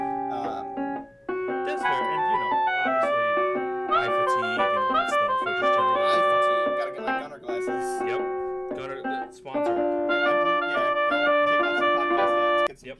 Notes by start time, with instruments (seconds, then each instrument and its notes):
Already playing: upright bass C#2, steel-string acoustic guitar E2 C#4 G4
0.44 upright bass E2, steel-string acoustic guitar E3
0.77 steel-string acoustic guitar C#4
0.96 steel-string acoustic guitar D2
1.29 steel-string acoustic guitar F#4
1.48 steel-string acoustic guitar D3 C4
1.81 steel-string acoustic guitar F#4
1.85 harmonica F#5 G#5 B5
2.01 steel-string acoustic guitar A2
2.18 harmonica A5
2.35 harmonica B5
2.51 steel-string acoustic guitar D3, harmonica A5
2.69 harmonica F#5
2.85 steel-string acoustic guitar C4, harmonica E5
3.03 steel-string acoustic guitar D2, harmonica D5
3.37 steel-string acoustic guitar F#4
3.55 steel-string acoustic guitar D3 C4
3.88 steel-string acoustic guitar F#4, harmonica F5
4.08 steel-string acoustic guitar A2, harmonica D5
4.27 harmonica C5
4.42 harmonica F5
4.57 steel-string acoustic guitar D3, harmonica G4 B4 D5
4.78 harmonica C5
4.89 steel-string acoustic guitar C4
4.94 harmonica F5
5.08 steel-string acoustic guitar D2, harmonica D5
5.29 harmonica C5
5.41 steel-string acoustic guitar F#4
5.46 harmonica F5
5.61 steel-string acoustic guitar D3 C4, harmonica D5
5.80 harmonica C5
5.95 steel-string acoustic guitar F#4, harmonica D5
6.13 steel-string acoustic guitar A2
6.66 steel-string acoustic guitar D3
6.98 steel-string acoustic guitar A3
7.07 steel-string acoustic guitar C4
7.15 steel-string acoustic guitar D2
7.48 steel-string acoustic guitar F#4
7.67 steel-string acoustic guitar D3 C4
8.00 steel-string acoustic guitar F#4
8.19 steel-string acoustic guitar A2
8.71 steel-string acoustic guitar D3
9.04 steel-string acoustic guitar C4
9.22 steel-string acoustic guitar G2
9.54 steel-string acoustic guitar D4
9.66 steel-string acoustic guitar F4
9.76 steel-string acoustic guitar D3 D4
10.09 steel-string acoustic guitar F4, harmonica F5
10.25 steel-string acoustic guitar D3, harmonica D5
10.45 harmonica D5
10.62 harmonica F5
10.77 steel-string acoustic guitar D3, harmonica D5
10.95 harmonica D5
11.10 steel-string acoustic guitar D4, harmonica F5
11.27 steel-string acoustic guitar G2, harmonica D5
11.46 harmonica D5
11.59 steel-string acoustic guitar F4, harmonica F5
11.77 steel-string acoustic guitar D3 D4, harmonica D5
11.99 harmonica D5
12.10 steel-string acoustic guitar F4
12.17 harmonica G4 B4 D5
12.28 steel-string acoustic guitar D3